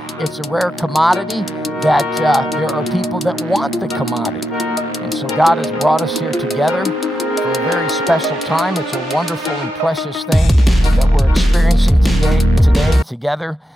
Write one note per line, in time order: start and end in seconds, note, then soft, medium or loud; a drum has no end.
0.00 0.37 D#2 loud
0.00 9.59 A#3 medium
0.00 9.59 D#4 medium
0.00 4.73 F#4 medium
0.00 4.73 D#5 medium
0.00 riser medium
0.09 0.17 D#4 medium
0.09 closed hi-hat medium
0.18 0.22 D#4 medium
0.18 0.22 F#4 medium
0.18 0.22 A#4 medium
0.26 0.31 F4 medium
0.26 closed hi-hat medium
0.37 0.64 D2 loud
0.44 0.52 D#5 medium
0.44 closed hi-hat medium
0.61 0.77 C#2 loud
0.61 closed hi-hat medium
0.78 1.29 D#1 loud
0.78 0.91 D#4 medium
0.78 closed hi-hat medium
0.96 1.04 D#4 medium
0.96 closed hi-hat medium
1.13 1.18 D#4 medium
1.13 1.18 F4 medium
1.13 1.18 F#4 medium
1.13 1.18 A#4 loud
1.13 closed hi-hat medium
1.30 1.81 D#2 medium
1.30 1.39 D#5 medium
1.30 closed hi-hat medium
1.48 2.50 D#4 medium
1.48 2.50 F#4 medium
1.48 2.50 A#4 loud
1.48 closed hi-hat medium
1.65 1.77 D#4 medium
1.65 closed hi-hat medium
1.82 1.98 A#1 loud
1.82 1.91 D#4 medium
1.82 closed hi-hat medium
2.00 2.16 D#1 loud
2.00 2.05 F4 medium
2.00 closed hi-hat medium
2.17 3.16 D#2 loud
2.17 2.25 D#5 medium
2.17 closed hi-hat medium
2.34 closed hi-hat medium
2.52 2.56 D#4 loud
2.52 2.64 D#4 medium
2.52 2.56 F#4 medium
2.52 2.56 A#4 loud
2.52 closed hi-hat medium
2.69 2.77 D#4 medium
2.69 closed hi-hat medium
2.86 2.91 F4 medium
2.86 closed hi-hat medium
3.04 3.12 D#5 medium
3.04 closed hi-hat medium
3.16 3.38 C#2 loud
3.21 closed hi-hat medium
3.38 3.54 B1 loud
3.38 3.51 D#4 medium
3.38 closed hi-hat medium
3.56 4.06 D#1 loud
3.56 3.64 D#4 medium
3.56 closed hi-hat medium
3.73 3.78 F4 medium
3.73 closed hi-hat medium
3.90 3.95 D#4 medium
3.90 3.95 F#4 medium
3.90 3.95 A#4 loud
3.90 3.99 D#5 medium
3.90 closed hi-hat medium
4.08 closed hi-hat medium
4.16 closed hi-hat soft
4.25 4.76 D#2 loud
4.25 4.37 D#4 medium
4.25 closed hi-hat medium
4.42 4.51 D#4 medium
4.42 closed hi-hat medium
4.51 4.76 D#4 medium
4.51 4.76 F#4 medium
4.51 4.76 A#4 loud
4.60 4.65 F4 medium
4.60 closed hi-hat medium
4.77 4.93 G#1 loud
4.77 9.59 G#4 medium
4.77 9.59 C5 medium
4.77 4.85 D#5 medium
4.77 closed hi-hat medium
4.94 5.93 G#1 loud
4.94 closed hi-hat medium
5.12 5.24 D#4 medium
5.12 closed hi-hat medium
5.29 5.34 C4 loud
5.29 5.37 D#4 medium
5.29 5.34 G#4 medium
5.29 5.34 A#4 loud
5.29 closed hi-hat medium
5.46 5.51 F4 medium
5.46 closed hi-hat medium
5.64 5.72 D#5 medium
5.64 closed hi-hat medium
5.72 5.77 C4 medium
5.72 5.77 G#4 medium
5.72 5.77 A#4 medium
5.81 closed hi-hat medium
5.93 6.15 F#1 loud
5.98 6.11 D#4 medium
5.98 closed hi-hat medium
6.15 6.32 E1 loud
6.15 6.24 D#4 medium
6.15 closed hi-hat loud
6.33 6.84 G#1 loud
6.33 6.38 F4 medium
6.33 closed hi-hat medium
6.51 6.59 D#5 medium
6.51 closed hi-hat loud
6.68 6.73 C4 medium
6.68 6.73 G#4 medium
6.68 6.73 A#4 loud
6.68 closed hi-hat medium
6.85 7.36 G#1 medium
6.85 6.98 D#4 medium
6.85 closed hi-hat medium
7.03 8.05 C4 medium
7.03 7.11 D#4 medium
7.03 8.05 G#4 medium
7.03 8.05 A#4 loud
7.03 closed hi-hat medium
7.20 7.25 F4 medium
7.20 closed hi-hat medium
7.37 7.45 D#5 medium
7.37 closed hi-hat medium
7.55 closed hi-hat loud
7.72 9.09 G#1 loud
7.72 7.84 D#4 medium
7.72 closed hi-hat medium
7.89 7.98 D#4 medium
7.89 closed hi-hat loud
8.07 8.11 C4 loud
8.07 8.12 F4 medium
8.07 8.11 G#4 medium
8.07 8.11 A#4 loud
8.07 closed hi-hat medium
8.24 8.32 D#5 medium
8.24 closed hi-hat medium
8.41 closed hi-hat medium
8.50 8.55 C4 medium
8.50 8.55 G#4 medium
8.50 8.55 A#4 medium
8.59 8.71 D#4 medium
8.59 closed hi-hat loud
8.76 8.84 D#4 medium
8.76 closed hi-hat medium
8.93 8.98 F4 medium
8.93 closed hi-hat loud
9.11 9.61 G#1 loud
9.11 9.19 D#5 medium
9.11 closed hi-hat medium
9.28 closed hi-hat loud
9.45 9.50 C4 medium
9.45 9.58 D#4 medium
9.45 9.50 G#4 medium
9.45 9.50 A#4 loud
9.45 closed hi-hat medium
9.63 9.71 D#4 medium
9.80 9.85 D#5 loud
9.97 10.02 D#4 loud
10.15 10.20 D#4 medium
10.32 10.48 D#1 loud
10.32 13.03 F#3 medium
10.32 13.03 A#3 medium
10.32 13.03 D#4 medium
10.32 13.03 A#4 medium
10.32 kick loud
10.32 closed hi-hat loud
10.32 crash loud
10.32 impact medium
10.49 kick loud
10.49 closed hi-hat medium
10.58 snare medium
10.67 12.04 D#1 loud
10.67 snare loud
10.67 closed hi-hat loud
10.84 10.89 D#4 loud
10.84 10.89 F#4 medium
10.84 10.89 A#4 loud
10.84 open hi-hat medium
10.93 snare soft
11.01 closed hi-hat loud
11.19 kick medium
11.19 closed hi-hat medium
11.27 11.32 D#4 medium
11.27 11.32 F#4 medium
11.27 11.32 A#4 medium
11.36 snare loud
11.36 closed hi-hat loud
11.54 open hi-hat medium
11.71 closed hi-hat loud
11.88 kick loud
11.88 closed hi-hat medium
12.05 12.39 D#1 loud
12.05 snare loud
12.05 closed hi-hat loud
12.23 12.28 D#4 medium
12.23 12.28 F#4 medium
12.23 12.28 A#4 loud
12.23 open hi-hat medium
12.31 snare medium
12.40 12.91 D#1 loud
12.40 closed hi-hat medium
12.57 13.03 D#4 medium
12.57 13.03 F#4 medium
12.57 13.03 A#4 loud
12.57 kick loud
12.57 closed hi-hat medium
12.75 snare loud
12.75 closed hi-hat loud
12.83 kick medium
12.92 13.03 C#2 medium
12.92 open hi-hat medium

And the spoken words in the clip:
It's a rare commodity that uh, there are people that want the commodity. And so God has brought us here together for a very special time. It's a wonderful and precious thing that we're experiencing today, together